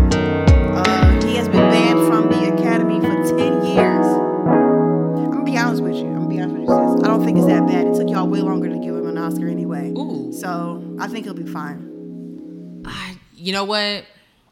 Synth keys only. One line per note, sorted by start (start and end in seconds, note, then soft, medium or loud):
0.00 1.51 F#3 medium
0.00 1.53 B3 medium
0.00 1.54 C#4 medium
0.00 1.55 D#4 medium
0.00 1.56 A4 medium
1.54 3.71 F#3 medium
1.54 3.72 B3 medium
1.58 3.73 D#4 medium
1.58 3.74 E4 medium
1.62 3.75 G#4 medium
3.76 4.49 F#3 medium
3.76 4.47 B3 medium
3.76 4.51 D#4 medium
3.76 4.51 E4 soft
3.80 4.52 F#4 medium
4.46 6.63 E3 medium
4.46 6.65 B3 medium
4.50 6.66 C#4 medium
4.50 6.67 D#4 medium
4.55 6.68 G#4 medium
6.68 7.33 F3 medium
6.68 7.37 B3 medium
6.68 7.42 C#4 medium
6.68 7.43 D#4 medium
6.72 7.44 G#4 medium
7.35 10.86 F3 medium
7.39 10.90 B3 medium
7.43 10.94 C#4 medium
7.47 10.99 D#4 medium
7.52 11.03 G#4 medium